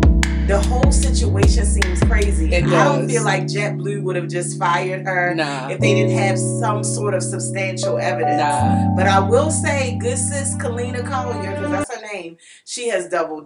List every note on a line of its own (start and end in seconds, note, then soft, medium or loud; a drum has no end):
0.00 0.79 C2 loud
0.00 1.79 E3 medium
0.00 2.62 A3 soft
0.00 2.64 D4 medium
0.00 1.78 E4 medium
0.00 kick medium
0.23 finger snap loud
0.23 closed hi-hat medium
0.63 closed hi-hat medium
0.83 1.24 C2 loud
0.83 kick medium
1.03 closed hi-hat medium
1.23 1.41 G2 medium
1.43 2.00 C2 medium
1.43 kick medium
1.43 closed hi-hat medium
1.82 finger snap loud
1.82 closed hi-hat medium
2.02 2.60 C2 medium
2.02 kick loud
2.22 closed hi-hat medium
2.60 5.77 D3 medium
2.60 5.78 A3 medium
2.60 5.79 C#4 medium
2.65 5.80 E4 medium
2.65 5.81 F#4 medium
5.80 8.57 B2 medium
5.80 8.58 A3 medium
5.80 8.59 D4 medium
5.80 8.58 C#5 medium
5.85 8.60 E4 medium
5.85 8.60 F#4 medium
7.83 8.20 D5 medium
8.23 8.41 F#5 medium
8.43 8.61 A5 medium
8.60 11.77 G2 medium
8.60 11.78 A3 medium
8.60 11.79 B3 medium
8.60 9.00 G5 medium
8.65 11.81 F#3 medium
8.65 11.80 D4 medium
9.02 swell medium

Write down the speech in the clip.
the whole situation seems crazy. It does. I don't feel like JetBlue would have just fired her Nah, if they didn't have some sort of substantial evidence. nah. But I will say, good sis Kalina Collier, because that's her name, she has doubled